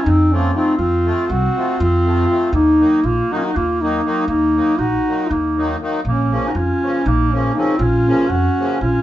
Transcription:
Already playing: C#4
0.05 F2 D#4
0.10 C4
0.31 F3 A3 A#3 C4 C#4 F4
0.54 F3 A3 C4 D#4 F4
0.78 F2 C4 F4
1.04 F3 A3 C4 F4
1.29 C2 C4 F#4
1.56 F3 A3 C4 F4
1.80 F2 C4 F4
2.05 F3 A3 C4 F4
2.29 F3 A3 C4 F4
2.53 D#2 A#3 D#4
2.79 D#3 F#3 A#3 D#4
3.04 A#1 A#3 F4
3.30 D#3 F#3 A#3 D#4 F#4
3.38 C#4 F4
3.43 D#4 F#4
3.55 D#2 A#3 F4
3.81 D#3 F#3 A#3 D#4
4.04 D#3 F#3 A#3 D#4
4.28 D#2 A#3 D#4
4.55 D#3 F#3 A#3 D#4
4.79 A#1 D#4 F#4
5.07 D#3 F#3 A#3 D#4
5.30 D#2 A#3 D#4
5.57 D#3 F#3 A#3 D#4
5.81 D#3 F#3 A#3 D#4
6.05 A#1 A#3 C#4
6.30 C#3 F3 A#3 C#4
6.48 D#4 F#4
6.55 F2 C#4 F4
6.82 C#3 F3 A#3 C#4
7.06 A#1 A#3 D#4
7.32 C#3 F3 A#3 C#4
7.54 C#3 F3 A#3 C#4 D#4
7.59 C4
7.78 A#1 C#4 F4
8.06 C#3 F3 A#3 C#4
8.29 F2 C#4 F#4
8.58 C#3 F3 A#3 C#4
8.81 A#1 C#4 F4

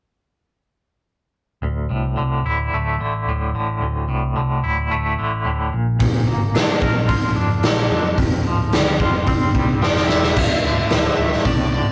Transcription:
1.62 D1 D2
1.90 C2 A2
2.17 C2 D3
2.44 D1 E4
2.72 D1 A3
2.99 A1 D3
3.26 D1 A2
3.53 A1 D3
3.80 D1 D2
4.08 C2 A2
4.37 C2 D3
4.64 D1 E4
4.91 D1 A3
5.19 A1 D3
5.45 D1 A2
5.73 A#1 A#2
5.99 A#1 A#2, kick, open hi-hat
6.27 G1 A#3
6.54 G2 D4, snare, open hi-hat
6.82 A#1 A#4, kick
7.08 A#1 F4, kick, open hi-hat
7.36 F2 D4
7.63 A#1 A#3, snare, open hi-hat
7.90 F2 D4
8.18 F1 F2, kick, open hi-hat
8.44 D1 F3
8.72 D2 G3, snare, open hi-hat
9.00 F1 F4, kick
9.27 F1 C4, kick, open hi-hat
9.55 C2 G3, kick
9.81 F1 F3 G5, snare
9.96 snare
10.07 E1 G3 E5, snare
10.23 snare
10.36 D1 D2, kick, crash
10.64 D1 D3
10.90 D1 A2, snare, open hi-hat
11.15 D1 A3 E5
11.32 snare
11.45 C2 A2 D5, kick, open hi-hat
11.73 D3 D5

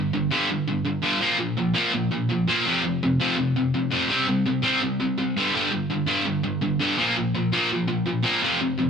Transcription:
Already playing: G2 D3
0.13 G2 D3
0.31 G2 D3 G3
0.50 G2 D3
0.68 G2 D3
0.85 G2 D3
1.02 G2 D3 G3
1.21 A#2 F3 A#3
1.38 A#2 F3
1.57 A#2 F3
1.74 A#2 F3 A#3
1.94 A#2 F3
2.12 A#2 F3
2.30 A#2 F3
2.48 A#2 F3 A#3
2.66 F2 C3 F3
2.84 F2 C3
3.03 F2 C3
3.20 F2 C3 F3
3.37 F2 C3
3.56 F2 C3
3.74 F2 C3
3.91 F2 C3 F3
4.09 C3 G3 C4
4.27 C3 G3
4.46 C3 G3
4.62 C3 G3 C4
4.81 C3 G3
5.00 C3 G3
5.18 C3 G3
5.37 G2 D3 G3
5.54 G2 D3 G3
5.71 G2 D3
5.90 G2 D3
6.06 G2 D3 G3
6.26 G2 D3
6.43 G2 D3
6.61 G2 D3
6.79 G2 D3 G3
6.98 A#2 F3 A#3
7.17 A#2 F3
7.35 A#2 F3
7.52 A#2 F3 A#3
7.72 A#2 F3
7.88 A#2 F3
8.06 A#2 F3
8.23 A#2 F3 A#3
8.43 F2 C3 F3
8.61 F2 C3
8.78 F2 C3

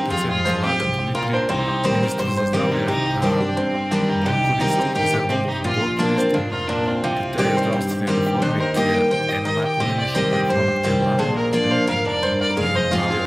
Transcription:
Already playing: C4 G4 C5
0.10 F2 C4 F4 G#4
0.29 F4 G#4
0.45 F3 G#3 C4 F4 C5
0.63 C4 F4 G4
0.80 C2 G#2
0.99 C4
1.15 A#2 F4 A#4
1.33 D4 C5
1.49 C2 C3 C4 D#4 C5
1.68 G4
1.84 D#3 G3 C4 G4 C5
2.02 C4 G4 A#4 C5
2.19 G1 G2 G4 C5
2.37 C5
2.53 D#3 G3 C4 G4
2.71 C4 D#4
2.88 C2 C3 C4 D#4 G4
3.06 G4
3.22 D#3 G3 C4 D4 G4 C5
3.40 C4 G4
3.57 G1 G2 C4 C5
3.75 C4
3.91 D#3 G3 C4 D4 G4
4.08 D#4 G4
4.26 C2 C3 D#4 G4
4.60 D#3 G3 C4 D#4 G4
4.79 C4 G4 C5
4.94 G1 D#3 D#4 G4
5.14 G4
5.29 C3 C4 G4
5.47 D#4 G4
5.64 A#1 A#2 F4
5.98 F3 A#3 D4 F4 A#4
6.16 C4 D4 F4 C5
6.33 F1 G#2 D4 F4
6.52 F4 A#4
6.68 A#2 D4
6.86 C4 F4
7.04 C2 C3 F4 G4
7.38 D#3 G3 C4 D#4 G4
7.57 C5
7.73 G1 G2 G4
7.91 G4
8.07 D#3 G3 C4 G4
8.26 G4
8.41 D#2 D#3 D#4 G4 C5
8.60 A#4 C5
8.75 G3 A#3 D#4 G4 D#5
8.94 G4 G5
9.10 A#1 D#3 C5 G5
9.29 G4 D#5
9.45 D#3 D#4 D#5
9.64 G4 G5
9.80 C2 C3 C4 G4 D#5
9.98 G4 D5
10.14 D#3 G3 C4 G4 C5 D#5
10.32 G4 D#5
10.48 D2 G2 C5
10.68 G4
10.84 C2 D#3 G3 C4 G4
11.02 C5
11.18 A#1 A#2 D4 G#4 C5
11.36 A#4
11.53 F3 A#3 D4 F4 D5
11.71 C5 F5
11.87 F1 G#2 A#4 F5
12.06 D4 D5
12.23 G2 C5
12.41 A#4 D5
12.50 A#4
12.57 F1 F2 G#4 F5
12.75 C5 D#5
12.91 F3 G#3 C4 F4 F5
13.10 C4 F4 G#4

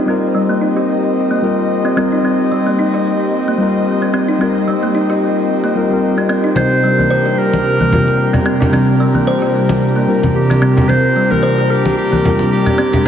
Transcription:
Already playing: G3 C4 F4 G4 A#4 C5 D#5
0.05 G3 C4 F4 A#4
0.35 G3
0.49 A#3
0.61 D#4
0.77 G4
1.31 A#3
1.42 G3 C4 F4 A#4
1.85 C4
1.96 G3 C4 F4 A#4
2.12 D#4
2.22 G3 C4 F4 A#4
2.52 G3
2.66 A#3
2.79 D#4
2.94 G4
3.48 A#3
3.58 G3 C4 F4 A#4
4.02 C4
4.14 C4
4.29 D#4
4.38 G3 C4 F4
4.42 A#4
4.68 G3
4.83 A#3
4.95 D#4
5.10 G4
5.64 A#3
5.75 G3 C4 F4 A#4
5.89 G3 C4 F4 A#4
6.18 C4
6.29 C4
6.44 D#4
6.55 C3 G3 C4 D4 F4 A#4 C5, muted conga
6.59 A#4
6.83 G3
6.98 A#3, high conga
7.10 C5
7.26 G4
7.32 C5
7.38 A#4
7.53 muted conga
7.80 A#3, high conga
7.90 C3 G3 C4 F4, high conga, low conga
7.94 A#4
8.08 muted conga
8.33 C4, low conga
8.46 C4
8.61 D4, low conga
8.71 C3 G3 C4 F4, muted conga
8.75 A#4
9.00 G3
9.14 A#3, high conga
9.27 C5
9.42 G4
9.69 muted conga
9.96 A#3
10.07 C3 G3 C4 F4 A#4
10.23 high conga, low conga
10.35 G4
10.50 C4, muted conga
10.61 C3 G3 C4 F4 A#4
10.77 D4, low conga
10.87 C3 G3 C4 F4 C5, muted conga
10.91 A#4
11.16 G3
11.31 A#3 A#4, high conga
11.43 C5
11.58 G4
11.71 G4
11.85 muted conga
11.98 G4
12.12 A#3, high conga
12.22 C3 G3 C4 F4, high conga, low conga
12.26 A#4
12.39 muted conga
12.52 G4
12.66 C4, low conga
12.78 C4
12.93 D4, low conga
13.03 C3 G3

